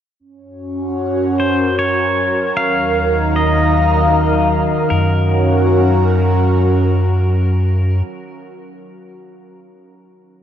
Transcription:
0.19 2.52 F#2 medium
0.19 4.90 F#3 medium
0.19 3.49 C#4 medium
0.19 4.91 F#4 medium
0.43 2.55 F#4 medium
0.96 4.90 A#4 medium
1.40 1.78 C5 medium
1.79 2.56 C#5 medium
2.55 4.86 D#2 medium
2.55 4.90 D#3 medium
2.55 3.36 F5 loud
2.67 4.90 D#4 medium
2.86 4.90 F5 medium
2.86 4.89 A#5 medium
3.36 4.48 D#5 medium
4.90 8.02 F#2 medium
4.90 8.10 F#3 medium
4.90 8.02 C#4 medium
4.90 8.10 F#4 medium
4.90 8.02 A#4 medium
4.99 8.00 F#4 medium
5.13 8.01 A#4 medium

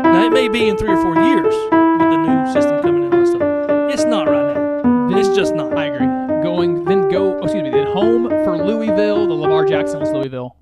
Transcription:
0.04 0.26 E4 medium
0.32 0.53 A4 medium
0.60 0.82 A4 medium
0.88 1.10 E4 medium
1.16 1.37 E4 medium
1.44 1.66 A4 medium
1.72 1.93 E4 medium
2.00 2.21 E4 medium
2.28 2.49 C4 medium
2.55 2.77 D4 medium
2.84 3.06 F4 medium
3.12 3.34 F4 medium
3.40 3.62 D4 medium
3.69 3.91 D4 medium
3.97 4.20 D#4 medium
4.26 4.49 D4 medium
4.55 4.78 D4 medium
4.84 5.07 B3 medium
5.13 5.36 G4 medium
5.42 5.65 D#4 soft
5.71 5.94 D4 medium
6.00 6.22 C4 soft
6.28 6.51 D#4 medium
6.57 6.80 F4 soft
6.86 7.09 G4 medium
7.15 7.37 D4 medium
7.44 7.66 D#4 soft
7.73 7.95 G#4 medium
8.01 8.23 F4 medium
8.30 8.52 D#4 medium
8.59 8.81 D4 medium
8.87 9.09 D#4 medium
9.16 9.38 F4 medium
9.44 9.66 G4 medium
9.72 9.94 D4 medium
10.01 10.23 D#4 medium

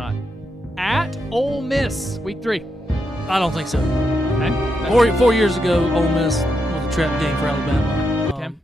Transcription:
0.00 3.42 G#2 medium
0.00 3.43 D#3 medium
0.00 2.87 C4 medium
0.00 2.87 D#4 medium
0.07 0.15 G#1 soft
0.07 0.15 G#2 soft
0.07 0.15 C4 soft
0.07 0.16 G4 soft
0.07 0.16 D5 soft
0.64 taiko soft
0.89 1.00 G#1 medium
0.89 1.00 G#2 medium
0.89 1.18 C4 medium
0.89 1.17 G#4 medium
0.89 1.18 D#5 medium
1.18 1.29 G#1 soft
1.18 1.29 G#2 soft
1.18 1.28 C4 soft
1.18 1.27 G4 medium
1.18 1.26 D5 soft
1.47 1.57 G#1 soft
1.47 1.56 G#2 soft
1.47 1.56 C4 soft
1.47 1.56 G#4 soft
1.47 1.55 D#5 soft
1.75 1.83 G#1 medium
1.75 1.85 G#2 medium
1.75 2.02 C4 medium
1.75 2.03 G#4 soft
1.75 2.03 D#5 soft
1.75 taiko medium
1.75 cymbal swell soft
2.03 2.13 G#1 soft
2.03 2.13 G#2 soft
2.03 2.11 C4 soft
2.03 2.12 G4 soft
2.03 2.12 D5 soft
2.87 2.97 G#1 soft
2.87 2.98 G#2 soft
2.87 3.75 G#3 medium
2.87 3.16 C4 soft
2.87 3.70 D4 medium
2.87 3.71 D4 medium
2.87 3.16 G#4 soft
2.87 3.17 D5 medium
2.87 3.71 D5 medium
2.87 3.16 D#5 medium
2.87 taiko medium
3.18 3.26 G#1 soft
3.18 3.26 G#2 soft
3.18 3.26 C4 soft
3.18 3.26 G4 soft
3.18 3.26 D5 soft
3.45 3.54 G#1 soft
3.45 3.55 G#2 soft
3.45 3.53 C4 soft
3.45 3.54 G#4 soft
3.45 3.54 D#5 soft
3.72 4.25 C2 medium
3.72 4.25 C3 medium
3.72 7.67 G3 medium
3.72 4.32 C4 medium
3.72 7.67 C4 medium
3.72 4.30 D#4 loud
3.72 4.31 D#4 medium
3.72 4.29 D#5 medium
3.72 4.31 D#5 medium
3.72 taiko loud
3.72 tam-tam medium
3.72 sub drop medium
4.30 4.81 C2 medium
4.30 4.82 C3 medium
4.30 4.89 D#4 medium
4.30 4.88 G4 loud
4.30 4.88 G5 medium
4.30 4.88 G5 loud
4.30 taiko low-mid medium
4.87 5.63 C2 medium
4.87 5.63 C3 medium
4.87 5.72 D4 medium
4.87 5.73 F4 loud
4.87 5.55 F4 loud
4.87 5.73 F5 loud
5.72 6.23 C2 medium
5.72 6.22 C3 loud
5.72 6.30 C4 medium
5.72 6.28 D#4 loud
5.72 6.29 D#4 loud
5.72 6.28 D#5 loud
5.72 6.30 D#5 loud
5.72 taiko loud
6.29 6.79 C2 medium
6.29 6.79 C3 loud
6.29 6.84 A#3 medium
6.29 6.84 D4 medium
6.29 6.84 D4 loud
6.29 6.83 D5 medium
6.29 6.86 D5 loud
6.29 taiko low-mid medium
6.84 7.61 C2 medium
6.84 7.61 C3 medium
6.84 7.69 A#3 loud
6.84 7.69 D4 loud
6.84 7.68 D5 loud
6.84 7.70 D5 loud
7.14 taiko rim soft
7.70 8.21 G#1 medium
7.70 8.21 G#2 loud
7.70 8.31 D#3 medium
7.70 8.28 C4 loud
7.70 8.31 C4 loud
7.70 8.28 D#4 loud
7.70 8.27 D#5 loud
7.70 8.28 D#5 medium
7.70 taiko loud
8.00 taiko rim soft
8.27 8.31 G#1 loud
8.27 8.31 G#2 medium
8.27 8.31 D#4 loud
8.27 8.31 G4 loud
8.27 8.31 G5 loud

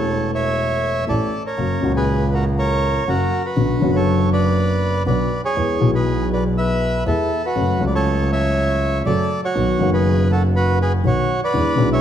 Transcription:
0.00 1.01 E1 medium
0.00 1.01 E2 medium
0.00 1.00 E3 medium
0.00 1.01 A3 soft
0.00 1.02 C#4 soft
0.00 0.31 A4 soft
0.00 1.03 A4 medium
0.00 0.31 C#5 medium
0.34 1.05 C#5 medium
0.34 1.05 E5 medium
1.07 1.29 A1 soft
1.07 1.29 A1 medium
1.07 1.29 A2 soft
1.07 1.28 E3 soft
1.07 1.28 A3 soft
1.07 1.29 C#4 soft
1.07 1.29 A4 soft
1.07 1.43 A4 soft
1.07 1.43 D5 medium
1.46 1.92 A#4 medium
1.46 1.92 C#5 medium
1.58 1.79 F#1 medium
1.58 1.79 F#2 soft
1.58 1.79 C#3 soft
1.58 1.79 F#3 soft
1.58 1.79 A#3 soft
1.58 1.79 F#4 soft
1.81 3.01 C#2 medium
1.81 3.01 A#2 soft
1.81 3.01 C#3 medium
1.81 3.00 F#3 soft
1.81 3.02 F#4 medium
1.96 2.30 G#4 soft
1.96 2.34 B4 medium
2.34 2.45 F#4 medium
2.34 2.45 A#4 medium
2.59 3.04 A#4 medium
2.59 3.09 C#5 medium
3.07 3.28 F#1 medium
3.07 3.28 F#2 soft
3.07 3.28 C#3 soft
3.07 3.28 F#3 soft
3.07 3.28 A#3 soft
3.07 3.28 F#4 soft
3.07 3.43 F#4 medium
3.07 3.46 A#4 medium
3.46 3.91 F#4 soft
3.46 3.96 B4 medium
3.56 3.78 B1 soft
3.56 3.78 B1 medium
3.56 3.78 B2 medium
3.56 3.77 D3 soft
3.56 3.78 F#3 soft
3.56 3.78 B3 soft
3.56 3.78 F#4 soft
3.80 5.00 F#1 medium
3.80 5.00 F#2 medium
3.80 4.99 D3 medium
3.80 5.00 F#3 soft
3.80 5.01 B3 medium
3.84 5.01 F#4 medium
3.96 4.30 A4 medium
3.96 4.30 C#5 medium
4.33 5.03 B4 medium
4.33 5.03 D5 medium
5.06 5.27 B1 medium
5.06 5.27 B1 soft
5.06 5.27 B2 soft
5.06 5.27 D3 soft
5.06 5.27 F#3 soft
5.06 5.27 B3 soft
5.06 5.27 F#4 soft
5.06 5.42 B4 medium
5.06 5.42 D5 medium
5.45 5.91 G#4 medium
5.45 5.91 C#5 medium
5.56 5.77 E2 medium
5.56 5.77 E2 soft
5.56 5.77 E3 soft
5.56 5.77 G#3 soft
5.56 5.77 B3 soft
5.56 5.78 G#4 soft
5.79 7.00 B1 medium
5.79 7.00 B2 medium
5.79 6.99 E3 medium
5.79 7.00 G#3 soft
5.79 7.00 B3 soft
5.83 7.01 G#4 medium
5.95 6.29 G#4 soft
5.95 6.29 B4 medium
6.33 6.44 B4 medium
6.33 6.44 D5 medium
6.58 7.04 B4 medium
6.58 7.04 E5 medium
7.06 7.27 E2 soft
7.06 7.27 E3 soft
7.06 7.27 G#3 soft
7.06 7.27 B3 soft
7.06 7.42 E4 soft
7.06 7.27 G#4 soft
7.06 7.45 A4 medium
7.45 7.85 F#4 soft
7.45 7.84 B4 medium
7.55 7.77 F#1 medium
7.55 7.77 F#2 soft
7.55 7.77 C#3 soft
7.55 7.77 F#3 soft
7.55 7.77 A3 soft
7.55 7.77 F#4 soft
7.79 8.99 C#2 medium
7.79 8.99 C#3 medium
7.79 8.99 F#3 soft
7.79 8.99 A3 soft
7.79 9.00 F#4 medium
7.87 7.94 D5 medium
7.95 8.29 A4 medium
7.95 8.31 C#5 medium
8.32 9.02 C#5 medium
8.32 9.02 E5 medium
9.06 9.27 F#1 soft
9.06 9.27 F#2 soft
9.06 9.27 C#3 soft
9.06 9.27 F#3 soft
9.06 9.27 A3 soft
9.06 9.27 F#4 soft
9.06 9.41 A4 medium
9.06 9.41 D5 medium
9.44 9.90 F#4 medium
9.44 9.90 C#5 medium
9.55 9.76 B1 soft
9.55 9.77 B1 medium
9.55 9.76 B2 soft
9.55 9.76 D#3 soft
9.55 9.76 F#3 soft
9.55 9.76 B3 soft
9.55 9.77 F#4 soft
9.79 10.98 F#1 medium
9.79 10.99 F#1 medium
9.79 10.98 F#2 medium
9.79 10.97 D#3 medium
9.79 10.98 F#3 soft
9.79 10.99 B3 soft
9.79 10.99 F#4 medium
9.93 10.28 G#4 medium
9.93 10.31 B4 medium
10.32 10.43 F#4 medium
10.32 10.42 A4 medium
10.56 10.79 F#4 medium
10.56 10.79 B4 medium
10.82 10.93 G#4 medium
10.82 10.92 B4 medium
11.04 11.25 B1 soft
11.04 11.26 B1 medium
11.04 11.25 B2 soft
11.04 11.25 D#3 soft
11.04 11.25 F#3 soft
11.04 11.25 B3 soft
11.04 11.25 F#4 soft
11.04 11.41 F#4 medium
11.04 11.40 C#5 medium
11.44 11.90 B4 medium
11.44 11.89 D5 medium
11.54 11.75 E2 medium
11.54 11.74 D3 soft
11.54 11.75 E3 soft
11.54 11.75 G#3 soft
11.54 11.75 B3 soft
11.54 11.75 E4 soft
11.76 12.00 B1 medium
11.76 12.00 B2 medium
11.76 12.00 D3 medium
11.76 12.00 G#3 soft
11.76 12.00 B3 medium
11.80 12.00 E4 medium
11.93 12.00 C#5 medium
11.93 12.00 E5 medium

